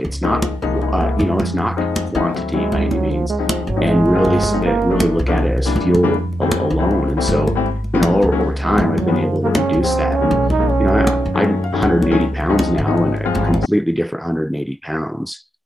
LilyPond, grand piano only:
<<
  \new Staff \with { instrumentName = "Grand piano" } { \time 4/4 \key des \major \tempo 4 = 158 r1 | r1 | r1 | r1 |
r1 | r1 | r1 | r2 r8 f''8 ges''8 des''8 |
r1 | }
  \new Staff \with { instrumentName = "Grand piano" } { \clef bass \time 4/4 \key des \major r8 <f aes bes ees'>8. r16 <f aes bes ees'>16 r16 <e gis bes dis'>16 r16 <e gis bes e'>4. | r8 <f aes c' ees'>8. r16 <f aes c' ees'>16 r16 <fis a c' e'>16 r16 <e fis c' e'>4. | r8. <f aes c' ees'>8. r16 <f aes c' ees'>8. r16 <f aes c' f'>8. r16 <f aes c' ees'>16 | r8. <f a bes d'>8. r16 <f a bes d'>16 r8. <e g bes d'>8. r16 <e g bes d'>16 |
r8. <e g a c'>8. r16 <e g a c'>8. r16 <e g a c'>8. r16 <e g a c'>16 | r8. <ees ges bes ces'>8. r16 <ees ges bes des'>16 r8. <ees f aes ces'>8. r16 <ees f aes ces'>16 | r8. <des f aes bes>8. r16 <des f aes c'>8. r16 <des f aes bes>8. r16 <des f aes bes>16 | r8. <ees ges a des'>8. r16 <ees ges a des'>8. r16 <ees ges a des'>8. r16 <ees ges a des'>16 |
r8. <f aes c' ees'>8. r16 <f aes c' ees'>8. r16 <f aes c' f'>8. r16 <f aes>16 | }
>>